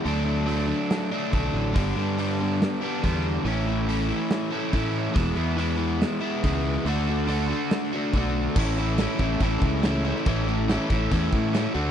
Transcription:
<<
  \new Staff \with { instrumentName = "Overdriven electric guitar" } { \time 4/4 \key a \mixolydian \tempo 4 = 141 <d fis a d'>8 <fis a d'>8 <d fis a d'>8 <fis a d'>4 <fis a d'>8 <d fis a d'>4 | <g, d g b d'>8 <g b d'>8 <g, d g b d'>8 <g b d'>4 <g b d'>8 <d g b d'>4 | <a, e a cis' e'>8 <a cis' e'>8 <a, e a cis' e'>8 <a cis' e'>4 <a cis' e'>8 <e a cis' e'>4 | <e gis b e'>8 <gis b e'>8 <e gis b e'>8 <gis b e'>4 <gis b e'>8 <e gis b e'>4 |
<d a d' fis'>8 <a d' fis'>8 <d a d' fis'>8 <a d' fis'>4 <a d' fis'>8 <d a d' fis'>4 | <a, e a cis' e'>8 <a cis' e'>8 <e a cis' e'>8 <a cis' e'>8 <a, e a cis' e'>4 <e a cis' e'>8 <a cis' e'>8 | <a, e a cis' e'>8 <a cis' e'>8 <e a cis' e'>8 <a cis' e'>8 <a, e a cis' e'>4 <e a cis' e'>8 <d a d' fis'>8 | }
  \new Staff \with { instrumentName = "Fingered electric bass" } { \clef bass \time 4/4 \key a \mixolydian d,2 r4 b,,8 a,,8 | g,,8 g,2 r8 e,4 | a,,2 r4 a,4 | e,,8 e,2 r8 cis,4 |
d,2 r4 b,,4 | a,,4. a,,8 a,,8 cis,4. | a,,4. a,,8 e,8 a,4 d,8 | }
  \new DrumStaff \with { instrumentName = "Drums" } \drummode { \time 4/4 hho4 hho4 <hho sn>4 <hho bd>4 | <hho bd>4 hho4 <hho sn>4 <hho bd>4 | hho4 hho4 <hho sn>4 <hho bd>4 | <hho bd>4 hho4 <hho sn>4 <hho bd>4 |
hho4 hho4 <hho sn>4 <hho bd>4 | <cymc bd>8 cymc8 <cymc sn>8 <cymc bd>8 <cymc bd>8 <cymc bd>8 <cymc sn>8 cymc16 sn16 | <cymc bd>8 cymc8 <cymc sn>8 <cymc bd>8 <cymc bd>8 <cymc bd>8 <cymc sn>8 cymc8 | }
>>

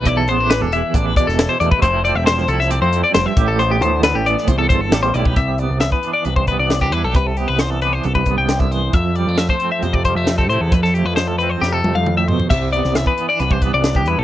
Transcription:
<<
  \new Staff \with { instrumentName = "Clean electric guitar" } { \time 4/4 \key c \major \tempo 4 = 135 d''16 a'16 c''8 b'16 a'16 e''8 d''16 b'16 d''16 a'8 c''16 d''16 b'16 | c''8 d''16 e''16 c''8 a'16 e''16 d''16 c''8 d''16 c''16 e''8 a'16 | c''16 g'16 c''8 b'16 g'16 d''8 c''16 a'16 c''16 a'8 c''16 d''16 b'16 | e''8 d''8 e''16 b'8 d''16 b'16 c''16 b'16 d''8 g'16 b'16 a'16 |
b'16 a'16 g'16 b'16 c''16 a'16 b'16 c''16 a'16 b'8 g''8 e''16 c''8 | e''8 d''8 e''16 c''8 e''16 c''16 d''16 c''16 e''8 a'16 c''16 a'16 | b'16 a'16 g'16 b'16 c''16 a'16 b'16 c''16 g'16 a'8 f''8 e''16 c''8 | e''8 d''8 e''16 b'8 d''16 b'16 c''16 b'16 d''8 g'16 b'16 a'16 | }
  \new Staff \with { instrumentName = "Clean electric guitar" } { \time 4/4 \key c \major << { e'8 b16 d'8. e'8 d'4 e'8 a8 | <f a c' e'>8 c'4 e'8 c'4. g'8 | b4 a'8 b4 a'8 g8 e'16 g'16 | r8 b4 d'4 b8 b16 d'16 e'16 g'16 |
r8 b4 d'4 b4. | r8 g16 a8. c'4 g16 a16 c'8 e'8~ | e'8 a4 c'4 a4. | r8 b4 b16 d'8. b8 d'8 e'16 g'16 | } \\ { e,4 e4. b,4. | r4 f4. f,8 g,8 a,8~ | a,8 e4. e,4. a,8 | c4 e4 g,2 |
c4 e4 g,4 d8 e8 | f,4 f4 c2 | f,4 f4 c4 a,8 b,8 | c4 e4 g,2 | } >> }
  \new Staff \with { instrumentName = "Picked electric bass" } { \clef bass \time 4/4 \key c \major b,,8 a,,8. e,,8 r16 a,,8 r16 e,,8 r16 e,16 r16 | f,,8. e,,8. c,8. f,8 r16 f,,16 r16 a,,8~ | a,,8 d,8. a,,8 r16 c,8 g,,8 a,,8 b,,8 | c,8. c,8 r8. c,8. c,8. e,16 b,,16 |
c,8. c,4~ c,16 c,8 c,16 c,4~ c,16 | f,8. f,8 r8. f,8. f,8. a,16 e,16 | f,8. f,4~ f,16 f,8 f,16 f,4~ f,16 | c,8. c,8 r8. c,8. c,8. e,16 b,,16 | }
  \new DrumStaff \with { instrumentName = "Drums" } \drummode { \time 4/4 <hh bd>8 hh8 <hh sn>8 hh8 <hh bd>8 <hh bd>16 sn16 <hh sn>8 hh16 bd16 | <hh bd>8 hh8 <hh sn>16 sn16 hh16 sn16 hh8 hh8 <hh sn>8 <hh bd>8 | hh8 hh8 <hh sn>8 hh16 sn16 <hh bd>8 <hh bd>8 <hh sn>8 hh16 bd16 | <hh bd>8 hh8 <hh sn>16 bd16 hh8 hh16 bd16 <hh bd>8 <hh sn>16 bd16 hh8 |
<hh bd>8 hh8 <hh sn>8 hh8 hh16 bd16 <hh bd>8 <hh sn>16 bd16 hh8 | <hh bd>8 hh8 <hh sn>16 bd16 hh8 hh16 bd16 <hh bd>8 <hh sn>16 bd16 hh8 | <hh bd>16 sn16 hh8 <hh sn>8 hh8 sn8 tommh16 tommh16 toml8 tomfh16 tomfh16 | <cymc hh bd>8 hh16 sn16 <hh sn>16 bd16 hh8 hh16 bd16 <hh bd>8 <hh sn>16 bd16 hh8 | }
>>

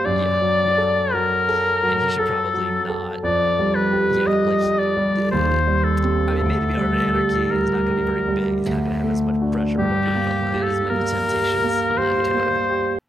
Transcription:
<<
  \new Staff \with { instrumentName = "Oboe" } { \time 3/4 \key g \minor \tempo 4 = 56 d''4 bes'4 a'8. r16 | d''8 b'8 ees''8 d''8 c''8 a'8 | a'4 bes'4 r4 | g'8. a'16 bes'4 c''4 | }
  \new Staff \with { instrumentName = "Grand piano" } { \time 3/4 \key g \minor \tuplet 3/2 { fis,8 fis8 a'8 fis8 a'8 fis8 a'8 fis8 a'8 } | \tuplet 3/2 { f,8 g8 g'8 g8 g'8 g8 ees,8 g8 <c' g'>8 } | \tuplet 3/2 { d,8 g8 g'8 g8 g'8 g8 d,8 a8 <d' fis'>8 } | \tuplet 3/2 { g,8 bes8 g'8 bes8 g'8 bes8 g'8 bes8 g'8 } | }
>>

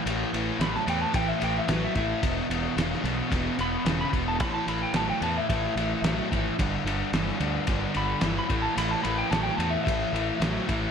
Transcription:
<<
  \new Staff \with { instrumentName = "Electric slide guitar" } { \time 4/4 \key a \major \tempo 4 = 110 r4 b''16 a''16 g''16 a''16 g''16 e''16 g''16 e''16 b'16 e''16 e''8~ | e''8 r2 b''8 r16 b''16 r16 a''16 | b''16 a''16 b''16 g''16 a''16 g''16 a''16 e''16 e''2 | r2 r8 b''8 r16 b''16 r16 a''16 |
b''16 a''16 b''16 g''16 a''16 g''16 a''16 e''16 e''2 | }
  \new Staff \with { instrumentName = "Distorted electric guitar" } { \clef bass \time 4/4 \key a \major <a, e>8 <a, e>8 <a, fis>8 <a, e>8 <a, e>8 <a, e>8 <a, fis>8 <a, e>8 | <e, b,>8 <e, b,>8 <e, cis>8 <e, b,>8 <e, b,>8 <e, b,>8 <e, cis>8 <e, b,>8 | <a, e>8 <a, e>8 <a, fis>8 <a, e>8 <a, e>8 <a, e>8 <a, fis>8 <a, e>8 | <g, d>8 <g, d>8 <g, e>8 <g, d>8 <g, d>8 <g, d>8 <g, e>8 <a, e>8 |
<a, e>8 <a, e>8 <a, fis>8 <a, e>8 <a, e>8 <a, e>8 <a, fis>8 <a, e>8 | }
  \new Staff \with { instrumentName = "Overdriven electric guitar" } { \clef bass \time 4/4 \key a \major <a, e>8 <a, e>8 <a, fis>8 <a, e>8 <a, e>8 <a, e>8 <a, fis>8 <a, e>8 | <e, b,>8 <e, b,>8 <e, cis>8 <e, b,>8 <e, b,>8 <e, b,>8 <e, cis>8 <e, b,>8 | <a, e>8 <a, e>8 <a, fis>8 <a, e>8 <a, e>8 <a, e>8 <a, fis>8 <a, e>8 | <g, d>8 <g, d>8 <g, e>8 <g, d>8 <g, d>8 <g, d>8 <g, e>8 <a, e>8 |
<a, e>8 <a, e>8 <a, fis>8 <a, e>8 <a, e>8 <a, e>8 <a, fis>8 <a, e>8 | }
  \new Staff \with { instrumentName = "Fingered electric bass" } { \clef bass \time 4/4 \key a \major a,,8 a,,8 a,,8 e,8 a,,8 a,,8 a,,8 a,,8 | e,,8 e,,8 e,,8 b,,8 e,,8 e,,8 e,,8 e,,8 | a,,8 a,,8 a,,8 e,8 a,,8 a,,8 a,,8 gis,,8 | g,,8 g,,8 g,,8 d,8 g,,8 g,,8 g,,8 a,,8 |
a,,8 a,,8 a,,8 e,8 a,,8 a,,8 a,,8 a,,8 | }
  \new DrumStaff \with { instrumentName = "Drums" } \drummode { \time 4/4 cymr8 cymr8 <cymr sn>16 sn16 cymr8 <bd cymr>8 cymr8 <cymr sn>8 <bd cymr>8 | <bd cymr>8 cymr8 <cymr sn>16 sn16 cymr8 <bd cymr>8 cymr8 <cymr sn>8 <bd cymr>8 | <bd cymr>8 cymr8 <cymr sn>8 cymr8 <bd cymr>8 cymr8 <cymr sn>8 <bd cymr>8 | <bd cymr>8 cymr8 <cymr sn>16 sn16 cymr8 <bd cymr>8 cymr8 <cymr sn>8 <bd cymr>8 |
cymr8 cymr8 <cymr sn>8 cymr8 <bd cymr>8 cymr8 <cymr sn>8 <bd cymr>8 | }
>>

